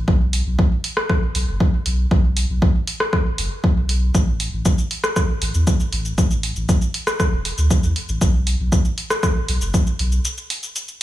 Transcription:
0.08 sub bass B1, kick
0.33 open hi-hat
0.46 sub bass B1
0.59 kick
0.84 open hi-hat
0.97 cross-stick
1.09 kick, cross-stick
1.35 sub bass B1, open hi-hat
1.48 sub bass F#1
1.60 kick
1.86 sub bass B1, open hi-hat
2.11 sub bass B1, kick
2.37 open hi-hat
2.49 sub bass B1
2.62 kick
2.87 open hi-hat
3.00 cross-stick
3.13 kick, cross-stick
3.38 sub bass F#1, open hi-hat
3.64 kick
3.76 sub bass B1
3.89 open hi-hat
4.15 sub bass A1, kick, shaker
4.40 open hi-hat
4.53 sub bass A1
4.65 kick, shaker
4.78 shaker
4.91 open hi-hat
5.04 cross-stick, shaker
5.16 kick, cross-stick, shaker
5.42 sub bass A1, open hi-hat
5.54 sub bass E2, shaker
5.67 kick, shaker
5.80 shaker
5.92 sub bass A1, open hi-hat
6.05 shaker
6.18 sub bass A1, kick, shaker
6.31 shaker
6.43 open hi-hat
6.56 sub bass A1, shaker
6.69 kick, shaker
6.82 shaker
6.94 open hi-hat
7.07 cross-stick, shaker
7.20 kick, cross-stick, shaker
7.32 sub bass E1
7.45 open hi-hat
7.58 sub bass D2, shaker
7.70 kick, shaker
7.83 sub bass E2, shaker
7.96 open hi-hat
8.09 sub bass A1, shaker
8.21 sub bass B1, kick, shaker
8.47 open hi-hat
8.60 sub bass B1
8.72 kick, shaker
8.85 shaker
8.98 open hi-hat
9.10 cross-stick, shaker
9.23 kick, cross-stick, shaker
9.48 sub bass B1, open hi-hat
9.61 sub bass F#1, shaker
9.74 kick, shaker
9.87 shaker
9.99 sub bass B1, open hi-hat
10.12 shaker
10.25 shaker
10.37 shaker
10.50 open hi-hat
10.63 shaker
10.76 open hi-hat, shaker
10.88 shaker

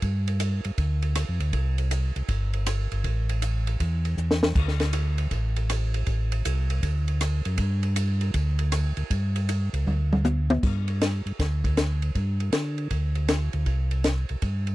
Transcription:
0.02 tonewheel organ G2, kick, ride
0.28 ride
0.40 hi-hat pedal, ride
0.64 tonewheel organ G2, ride
0.78 tonewheel organ D2, kick, ride
1.02 ride
1.15 cross-stick, hi-hat pedal, ride
1.29 tonewheel organ F2
1.40 tonewheel organ D2, ride
1.53 tonewheel organ C2, kick, ride
1.78 ride
1.91 hi-hat pedal, ride
2.16 tonewheel organ C2, ride
2.28 tonewheel organ G1, kick, ride
2.53 ride
2.66 cross-stick, hi-hat pedal, ride
2.92 tonewheel organ G1, ride
3.04 tonewheel organ A1, kick, ride
3.29 ride
3.42 hi-hat pedal, ride
3.67 ride
3.80 tonewheel organ E2, kick, ride
4.05 ride
4.17 tonewheel organ E2, hi-hat pedal
4.31 snare
4.43 snare
4.55 tonewheel organ D2, kick, crash
4.68 snare
4.80 snare, ride
4.93 hi-hat pedal, ride
5.18 ride
5.31 tonewheel organ A1, kick, ride
5.56 ride
5.70 cross-stick, hi-hat pedal, ride
5.94 ride
6.06 tonewheel organ A1, kick, ride
6.32 ride
6.45 tonewheel organ C2, hi-hat pedal, ride
6.70 ride
6.83 tonewheel organ D2, kick, ride
7.08 ride
7.21 cross-stick, hi-hat pedal, ride
7.45 tonewheel organ F#2, ride
7.58 tonewheel organ G2, kick, ride
7.83 ride
7.96 hi-hat pedal, ride
8.21 ride
8.34 tonewheel organ D2, kick, ride
8.59 ride
8.72 cross-stick, hi-hat pedal, ride
8.97 tonewheel organ D2, ride
9.10 tonewheel organ G2, kick, ride
9.36 ride
9.49 hi-hat pedal, ride
9.73 tonewheel organ C#2, ride
9.87 tonewheel organ D2, mid tom
10.13 mid tom
10.24 hi-hat pedal, high tom
10.50 high tom
10.63 tonewheel organ G2, kick, crash
10.88 ride
11.01 snare, hi-hat pedal, ride
11.26 tonewheel organ G2, ride
11.39 tonewheel organ D2, kick, snare, ride
11.64 kick, ride
11.77 snare, hi-hat pedal, ride
12.02 ride
12.15 tonewheel organ G2, kick, ride
12.40 ride
12.52 tonewheel organ D3, snare, hi-hat pedal, ride
12.78 ride
12.91 tonewheel organ D2, kick, ride
13.15 ride
13.28 snare, hi-hat pedal, ride
13.53 tonewheel organ D2, ride
13.66 tonewheel organ C2, kick, ride
13.91 ride
14.04 snare, hi-hat pedal, ride
14.29 tonewheel organ C2, ride
14.42 tonewheel organ G2, kick, ride
14.67 ride

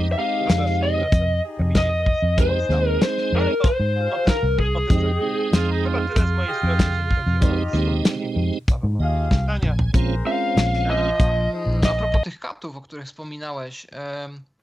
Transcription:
Already playing: fingered electric bass F2, horn section D#4 G4 D#5
0.12 lead electric guitar E5
0.18 tonewheel organ G#3 C4 D#4 G4, lead electric guitar F5
0.49 fingered electric bass F2, snare, closed hi-hat
0.66 snare
0.83 lead electric guitar D#5
1.12 fingered electric bass F2, kick, closed hi-hat
1.43 horn section D#4 G4 G#4 D#5
1.59 fingered electric bass F2
1.75 lead electric guitar D#5, kick, snare, closed hi-hat
2.06 kick
2.22 fingered electric bass F2
2.37 tonewheel organ G#3 C4 D#4 G4, horn section D#4 G#4 D#5, lead electric guitar C5, kick, closed hi-hat
2.69 fingered electric bass D#2, tonewheel organ G#3 C4 D#4 G#4, snare
2.89 lead electric guitar A#4
3.01 lead electric guitar C5, snare, closed hi-hat
3.18 snare
3.32 fingered electric bass F2, lead electric guitar A#4
3.64 lead electric guitar C5, muted fingered electric bass stroke, kick, closed hi-hat
3.80 fingered electric bass G#2
3.94 horn section F4 G4 G#4 F5
4.27 lead electric guitar A#4, kick, snare, closed hi-hat
4.43 fingered electric bass C2
4.59 lead electric guitar G#4, kick
4.90 fingered electric bass F2, tonewheel organ G#3 C4 D#4 G4, horn section G4 D#5 G5, kick, closed hi-hat
5.21 tonewheel organ G#3 C4 D#4 G5
5.53 fingered electric bass F2, harmonica F4, snare, closed hi-hat
5.71 harmonica D#4
5.86 harmonica F4
6.16 fingered electric bass F2, harmonica F4, kick, closed hi-hat
6.47 horn section G4 G#4 D#5 G5
6.63 fingered electric bass F2
6.79 kick, snare, closed hi-hat
7.11 kick
7.26 fingered electric bass F2
7.41 tonewheel organ G#3 C4 D#4 G4, horn section D#4 G4 D#5, kick, closed hi-hat
7.73 fingered electric bass D#2, tonewheel organ G#3 C4 D#4 G4, snare
8.05 snare, closed hi-hat
8.36 fingered electric bass F2
8.68 muted fingered electric bass stroke, kick, closed hi-hat
8.83 fingered electric bass G#2
8.99 fingered electric bass D#2, horn section F4 G4 G#4 F5, tonewheel organ D#5
9.31 fingered electric bass C2, tonewheel organ F5, kick, snare
9.46 tonewheel organ G5
9.62 fingered electric bass A#1, tonewheel organ G#5, mid tom
9.79 floor tom
9.92 fingered electric bass A#1, tonewheel organ G#3 C4 C#4 F4, horn section C4 G#4 A#4 C5, kick, closed hi-hat
10.25 tonewheel organ G#3 C4 C#4 F4, lead electric guitar F5
10.57 fingered electric bass A#1, snare, closed hi-hat
10.74 snare
10.90 lead electric guitar D#5
11.20 fingered electric bass A#1, kick, closed hi-hat
11.51 horn section D#4 G#4 C5 D#5
11.66 fingered electric bass A#1
11.83 lead electric guitar D#5, kick, snare, closed hi-hat
12.14 kick

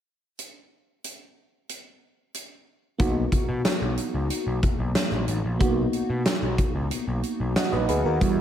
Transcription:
0.39 closed hi-hat
1.04 closed hi-hat
1.69 closed hi-hat
2.34 closed hi-hat
2.98 picked electric bass B1, fm electric piano A#3 B3 D#4 F#4, kick, closed hi-hat
3.32 kick, closed hi-hat
3.49 picked electric bass B2
3.65 snare, closed hi-hat
3.82 picked electric bass B1
3.97 closed hi-hat
4.14 picked electric bass C#2
4.30 closed hi-hat
4.46 picked electric bass B1
4.63 kick, closed hi-hat
4.79 picked electric bass B1
4.95 snare, closed hi-hat
5.12 picked electric bass A#1
5.28 picked electric bass A1, closed hi-hat
5.44 picked electric bass A#1
5.59 picked electric bass B1, fm electric piano A#3 B3 D#4 F#4, kick, closed hi-hat
5.93 closed hi-hat
6.10 picked electric bass B2
6.26 snare, closed hi-hat
6.42 picked electric bass B1
6.58 kick, closed hi-hat
6.75 picked electric bass C#2
6.91 closed hi-hat
7.07 picked electric bass B1
7.23 closed hi-hat
7.40 picked electric bass B1
7.56 fm electric piano D#5 F#5, snare, closed hi-hat
7.72 picked electric bass A#1, fm electric piano B4 D#5
7.88 picked electric bass D2, fm electric piano G#4 B4, closed hi-hat
8.05 picked electric bass D#2, fm electric piano F#4 A#4
8.21 picked electric bass E2, fm electric piano G3 B3 E4 F#4, kick, closed hi-hat

